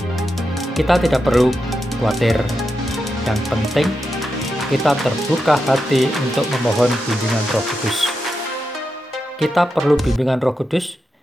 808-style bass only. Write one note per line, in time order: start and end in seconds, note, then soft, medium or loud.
0.00 0.56 F2 medium
0.76 1.33 A#1 loud
1.34 1.52 F1 loud
1.53 2.20 G#1 medium
2.30 2.87 A#1 loud
2.88 3.08 F1 loud
3.07 3.83 D#2 medium
3.84 4.40 C2 loud
4.41 4.59 G1 loud
4.61 5.27 A#1 medium
5.37 5.94 C2 loud
5.95 6.13 G1 loud
6.14 6.71 G1 medium
6.91 7.48 C2 loud
7.49 7.67 G1 loud
7.68 8.35 A#1 medium
9.99 10.16 F1 loud